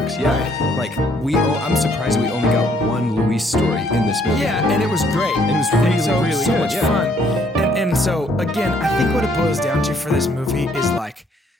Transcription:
0.07 F5
0.24 C2 C3 D#3 A#3 C4 D#4 G4 A#4 G5
0.43 A#5
0.60 G1 G2 D#3 A#3 C4 D#4 G4 A#4
0.97 C2 C3 D#3 A#3 C4 D#4 G4 A#4
1.33 G#1 G#2 D#3 G#3 A#3 D#4 G#4 G#5
1.54 F5
1.69 D#1 D#2 D#3 G#3 A#3 D#4 G#4
1.90 D#5
2.06 G#1 G#2 D#3 G#3 A#3 D#4 G#4 G5
2.28 F5
2.43 A#1 A#2 D#3 G3 A#3 D#4 G4 D#5
2.64 A#4
2.80 A#1 A#2 D#3 G3 A#3 D#4 G4
3.16 A#1 A#2 D3 G#3 A#3 D4 F4 G#4
3.53 D#2 D#3 G3 A#3 D#4 F4 F5
3.71 G5
3.90 A#1 A#2 D#3 G3 A#3 D#4 F4
4.08 G#5
4.26 D#2 D#3 G3 A#3 D#4 F4 F5
4.44 F#1 G5
4.50 F1
4.54 F#1
4.59 G1 G#1 G#5
4.63 G#1 G#2 D#3 G#3 C4 G4
4.79 A#5
5.00 D#1 D#2 D#3 G#3 C4 G4
5.16 C6
5.35 G#1 G#2 D#3 G#3 C4 G4 G5
5.52 G#5
5.70 A#1 A#2 D#3 G#3 A#3 D#4 F4 G#4 D#5
5.88 F5
6.09 A#1 A#2 D3 G#3 A#3 D4 F4 G#4
6.25 G5
6.44 F1 F2 D3 G#3 A#3 D4 F4 G#4 F5
6.81 D#2 C3 D#3 G3 A#3 C4 D#4 G4 D#5
7.17 A#1 A#2 C3 G3 A#3 C4 D#4 G4 A#4
7.36 C5
7.55 D#2 C3 D#3 G3 A#3 C4 D#4 G4 D5
7.63 D#5
7.92 C2 C3 G3 A#3 D#4
8.28 G1 G2 C3 G3 A#3 D#4
8.47 D#4 D#5
8.55 F4 F5
8.64 C2 C3 G3 A#3 D#4
8.83 B1 C2 G4 G5
8.91 C2
8.97 C#2 F3
9.01 D2 D3 G#3 F4
9.21 F4 F5
9.37 G#1 G#2 D3 F3 G#3 F4
9.57 D4 D5
9.74 D2 D3 F3 G#3 F4
10.10 F2 C3 F3 G#3 F4
10.46 C2 C3 F3 G#3 F4
10.66 D#4 D#5
10.75 F4 F5
10.83 F2 C3 F3 G#3 F4

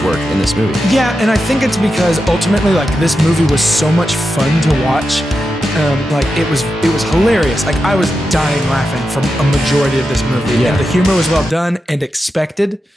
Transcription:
Already playing: D3 A3 D4
0.13 D2, crash
0.44 A2, kick
0.74 B1 D3 A3 D4, snare, crash
1.22 snare
1.35 A1 A2 E3 A3, kick, crash
1.66 A1, snare
1.97 A1, snare, crash
2.27 A1 A2 E3 A3, kick
2.56 G1 G2 D3 G3, kick, crash
2.88 D2, kick
3.18 G1, snare, crash
3.49 A1 A2 E3 A3, kick
3.66 snare
3.78 A1, crash
4.09 A1, snare
4.39 C#2 A2 E3 A3, snare, crash
4.70 D2 D3 A3 D4, kick
5.01 D2, crash
5.31 A2, kick
5.61 G#1 D3 A3 D4, snare, crash
6.09 snare
6.22 A1 A2 E3 A3, kick, crash
6.52 A1, snare
6.82 A1, snare, crash
7.11 F#1 A2 E3 A3, kick
7.42 G1 G2 D3 G3, kick, crash
7.73 D2, kick
8.02 E1, snare, crash
8.32 A1 A2 E3 A3, kick, crash
8.49 snare
8.62 A1, crash
8.94 A1, snare
9.23 C#2 A2 E3, snare, crash
9.27 A3
9.53 D2 D3 A3, kick, crash
9.58 D4
9.84 D2, crash
10.15 A2, kick
10.46 G#1 D3 A3 D4, snare
10.61 high tom
10.75 mid tom
10.90 floor tom
11.05 A1 A2 E3 A3, kick, crash
11.36 A1 A2 E3, kick, crash

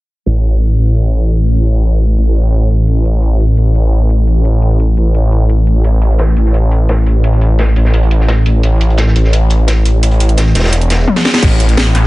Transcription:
0.26 A1, closed hi-hat
0.44 closed hi-hat
0.61 closed hi-hat
0.79 A1, closed hi-hat
0.96 closed hi-hat
1.13 closed hi-hat
1.31 closed hi-hat
1.48 closed hi-hat
1.66 closed hi-hat
1.83 closed hi-hat
2.01 closed hi-hat
2.18 A1, closed hi-hat
2.35 closed hi-hat
2.53 closed hi-hat
2.70 A1, closed hi-hat
2.88 A1, closed hi-hat
3.05 A1, closed hi-hat
3.23 closed hi-hat
3.40 closed hi-hat
3.58 A1, closed hi-hat
3.75 closed hi-hat
3.93 closed hi-hat
4.10 closed hi-hat
4.27 closed hi-hat
4.45 closed hi-hat
4.62 closed hi-hat
4.71 closed hi-hat
4.80 closed hi-hat
4.97 A1, closed hi-hat
5.15 closed hi-hat
5.32 closed hi-hat
5.50 closed hi-hat
5.67 closed hi-hat
5.84 A1, closed hi-hat
6.02 closed hi-hat
6.11 closed hi-hat
6.19 snare, closed hi-hat
6.28 snare
6.37 A1, closed hi-hat
6.46 snare
6.54 closed hi-hat
6.72 closed hi-hat
6.89 snare, closed hi-hat
7.06 closed hi-hat
7.24 closed hi-hat
7.33 closed hi-hat
7.41 closed hi-hat
7.59 snare, closed hi-hat
7.67 snare
7.76 A1, closed hi-hat
7.85 snare
7.94 closed hi-hat
8.03 closed hi-hat
8.11 closed hi-hat
8.20 snare
8.28 A1, snare, closed hi-hat
8.46 A1, closed hi-hat
8.63 A1, closed hi-hat
8.81 closed hi-hat
8.90 closed hi-hat
8.98 snare, closed hi-hat
9.08 snare
9.16 A1, closed hi-hat
9.24 snare
9.33 closed hi-hat
9.50 closed hi-hat
9.68 snare, closed hi-hat
9.85 closed hi-hat
10.03 closed hi-hat
10.11 closed hi-hat
10.20 closed hi-hat
10.29 closed hi-hat
10.37 snare, closed hi-hat
10.46 snare
10.55 E1, snare, closed hi-hat
10.60 snare, closed hi-hat
10.64 snare, closed hi-hat
10.68 snare, closed hi-hat
10.73 closed hi-hat
10.81 closed hi-hat
10.90 snare, closed hi-hat
10.99 snare
11.08 high tom
11.16 snare
11.25 snare
11.34 snare
11.42 A1, kick, closed hi-hat, crash
11.60 closed hi-hat
11.69 closed hi-hat
11.77 snare, closed hi-hat
11.86 snare
11.95 A1, snare, closed hi-hat

